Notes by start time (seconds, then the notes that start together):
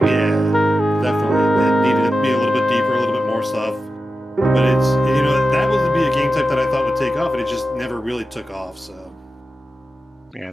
0.01 G#2 D#3 G#3 C4 D#4
0.54 A#4
0.80 G#4
1.05 G#4
1.29 G#3 C4 D#4 A#4
1.56 G#3 C4 D#4
2.12 C5
4.38 C2 G3 C4 C5
4.45 D#4